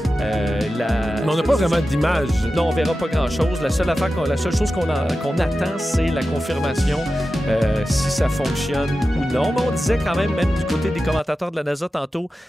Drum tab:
CC |----------------|----------------|----------------|x---------------|
HH |xxxxxxxxxxxxxxxx|xxxxxxxxxxxxxxxx|xxxxxxxxxxxxxxox|x-xxx-xxx-xxx-xx|
CP |----------------|----------------|----------------|------------x---|
SD |----o-------o---|----o-------o---|----o-------o---|----o-------o---|
BD |o-----o---------|o-----o-o-o-----|o-----o---o-----|o-----o-o-o-----|

CC |----------------|
HH |x-xxx-xxx-xxx-xx|
CP |------------x---|
SD |----o-------o---|
BD |o-----o---o-----|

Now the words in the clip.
euh, la. Mais on n'a pas vraiment d'image. Non, on verra pas grand-chose. La seule affaire, la seule chose qu'on attend, c'est la confirmation euh, si ça fonctionne ou non. Mais on disait quand même, même du côté des commentateurs de la NASA tantôt,